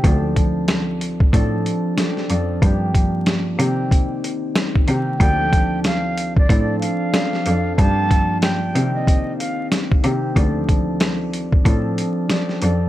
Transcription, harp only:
X:1
M:4/4
L:1/8
Q:"Swing 16ths" 1/4=93
K:Dphr
V:1 name="Harp"
[F,CDA]4 [F,CDA]2 [F,CDA] [F,CDA] | [F,B,DG]3 [E,B,CG]4 [E,B,CG] | [F,CDA]4 [F,CDA]2 [F,CDA] [F,CDA] | [F,B,DG]3 [E,B,CG]4 [E,B,CG] |
[F,CDA]4 [F,CDA]2 [F,CDA] [F,CDA] |]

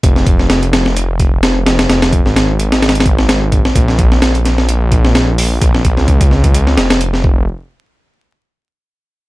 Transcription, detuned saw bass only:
X:1
M:4/4
L:1/16
Q:"Swing 16ths" 1/4=129
K:Fm
V:1 name="Detuned saw bass" clef=bass
F,,,16 | F,,,3 A,,,12 z | B,,,16 | B,,,3 D,,6- D,, F,,,4 F,,,2 |
z16 |]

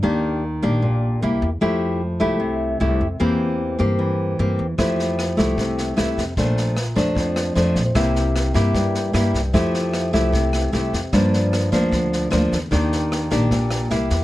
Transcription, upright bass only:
X:1
M:4/4
L:1/8
Q:1/4=151
K:F
V:1 name="Upright bass" clef=bass
_E,,3 B,,,3 C,, =E,, | F,,3 C,,3 C,, F,, | E,,3 G,,3 G,, E,, | F,,3 C,,3 C,, F,, |
B,,,3 F,,3 F,, B,,, | C,,3 G,,3 G,, C,, | F,,3 C,,3 C,, F,, | G,,3 D,,3 D,, E,, |
_E,,3 B,,,3 C,, =E,, |]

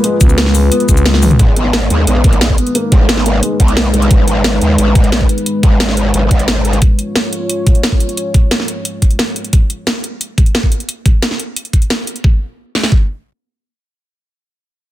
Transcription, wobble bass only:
X:1
M:4/4
L:1/8
Q:1/4=177
K:G#dor
V:1 name="Wobble bass" clef=bass
z8 | G,,,3 D,, A,,,3 z | z G,,,3 z B,,,3 | G,,,3 D,, A,,,3 z |
z G,,,3 G,,, G,,,3 | z8 | z8 | z8 |
z8 | z8 | z8 |]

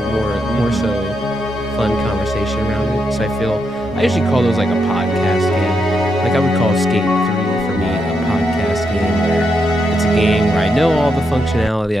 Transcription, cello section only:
X:1
M:5/4
L:1/8
Q:1/4=77
K:C#dor
V:1 name="Cello section"
A,2 G,8 | A,3 F D2 C3 B, | A,2 G,6- G, B, |]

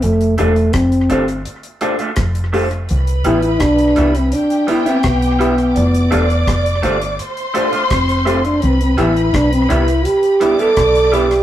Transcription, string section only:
X:1
M:4/4
L:1/8
Q:1/4=84
K:C
V:1 name="String section"
z8 | [Bb]4 [Gg]4 | [dd']4 [cc']4 | [Bb]4- [Bb] [dd']3 |]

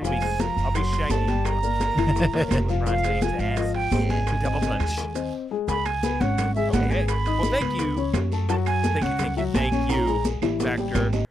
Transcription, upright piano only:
X:1
M:4/4
L:1/8
Q:1/4=170
K:Ab
V:1 name="Upright piano"
[F,Ff] [A,Ac] [F,Ff]2 [^F,^F^f]2 [=A,=Ac] [G,Gg]- | [G,Gg] [B,B=d] [B,Bd] [=E,=E=e]2 [B,B_d]2 [F,Ff] | [F,Ff] [A,Ac] [F,Ff]2 [F,Ff]2 [A,Ac] [A,Aa]- | [A,Aa] [Cce] [Cce] [A,Aa]2 [Cce]2 [A,Aa] |
[K:C#m] [G,Gg]2 [B,Bb] [Ccc']2 [G,Gg] [B,Bb] [Ggg']- | [Ggg'] [Ddd']2 [B,Bb]2 [Ccc']2 [A,Aa] | [F,Ff]2 [A,Aa] [Ccc']2 [F,Ff] [A,Aa] [Ccc']- | [Ccc'] [G,Gg]2 [E,Ee]2 [=G,=G=g]2 [D,Dd] |]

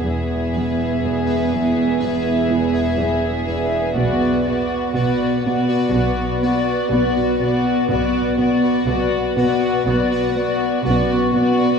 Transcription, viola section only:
X:1
M:4/4
L:1/8
Q:1/4=61
K:Bdor
V:1 name="Viola section"
B,8 | B, B, B, B, B, B, B, B, | B, B, B, B, B, B, B, B, |]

